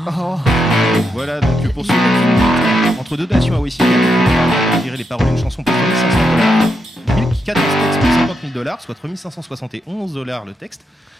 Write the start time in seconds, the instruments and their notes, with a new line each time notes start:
0.46 overdriven electric guitar E2 B2 E3, kick, open hi-hat, tambourine
0.70 overdriven electric guitar A2 E3 A3, tambourine
0.93 snare, open hi-hat, tambourine
1.18 tambourine
1.42 overdriven electric guitar E2 B2, kick, open hi-hat
1.65 kick
1.88 overdriven electric guitar B2 F#3 B3, snare, open hi-hat, tambourine
2.14 tambourine
2.36 overdriven electric guitar E2 B2, kick, open hi-hat, tambourine
2.40 overdriven electric guitar E3
2.61 overdriven electric guitar A2 E3 A3, tambourine
2.83 snare, open hi-hat, tambourine
3.08 tambourine
3.21 snare
3.32 overdriven electric guitar E2 B2, kick, open hi-hat
3.55 kick
3.79 overdriven electric guitar B2 F#3 B3, snare, open hi-hat, tambourine
4.02 tambourine
4.26 overdriven electric guitar E2 B2 E3, kick, open hi-hat, tambourine
4.48 overdriven electric guitar A2 E3, tambourine
4.52 overdriven electric guitar A3
4.72 snare, open hi-hat, tambourine
4.96 tambourine
5.19 overdriven electric guitar E2 B2, kick, open hi-hat
5.43 kick
5.67 overdriven electric guitar B2 F#3 B3, snare, open hi-hat, tambourine
5.90 tambourine
6.12 overdriven electric guitar E2 B2, kick, open hi-hat, tambourine
6.17 overdriven electric guitar E3
6.37 overdriven electric guitar A2 E3 A3, tambourine
6.59 snare, open hi-hat, tambourine
6.84 tambourine
6.96 snare
7.07 overdriven electric guitar E2 B2, kick, open hi-hat, tambourine
7.31 kick, tambourine
7.55 overdriven electric guitar G2 D3 G3, snare, open hi-hat, tambourine
7.81 tambourine
8.01 overdriven electric guitar E2 B2 E3, kick, crash, tambourine